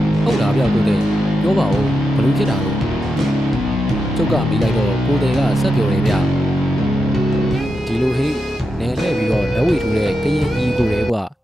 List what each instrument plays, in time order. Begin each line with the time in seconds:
Already playing: fingered electric bass G#1, distorted electric guitar G#2 D#3 G#3
0.13 snare
0.28 fingered electric bass C#1, distorted electric guitar C#2 G#2 C#3, snare, crash
0.65 fingered electric bass G#1, distorted electric guitar G#2 D#3 G#3, kick
1.00 crash
1.72 fingered electric bass C#1, distorted electric guitar C#2 G#2 C#3, kick, crash
2.45 crash
2.81 fingered electric bass D#1, distorted electric guitar D#2 A#2 D#3, kick
3.01 snare
3.17 fingered electric bass C#1, distorted electric guitar C#2 G#2 C#3, snare, crash
3.53 fingered electric bass B1, distorted electric guitar B2 F#3 B3, kick
3.89 fingered electric bass C#1, distorted electric guitar C#2 G#2 C#3, kick, crash
4.25 fingered electric bass D#1, distorted electric guitar D#2 A#2 D#3
4.61 fingered electric bass B1, distorted electric guitar B2 F#3 B3, kick, crash
5.34 fingered electric bass C#1, distorted electric guitar C#2 G#2 C#3, kick, crash
6.05 fingered electric bass F#1, distorted electric guitar F#2 C#3 F#3, kick, snare, crash
6.78 fingered electric bass C#1, distorted electric guitar C#2 G#2 C#3, high tom
7.14 lead electric guitar F#4, kick
7.33 floor tom
7.51 fingered electric bass C#1, lead electric guitar G#4, kick, open hi-hat
8.23 open hi-hat
8.60 fingered electric bass D#1, kick
8.95 fingered electric bass C#1, lead electric guitar B4, snare, open hi-hat
9.32 fingered electric bass B1, kick
9.69 fingered electric bass C#1, lead electric guitar A#4, kick, open hi-hat
10.06 fingered electric bass D#1, lead electric guitar A#4
10.41 lead electric guitar B4, kick, open hi-hat
10.78 fingered electric bass E1, kick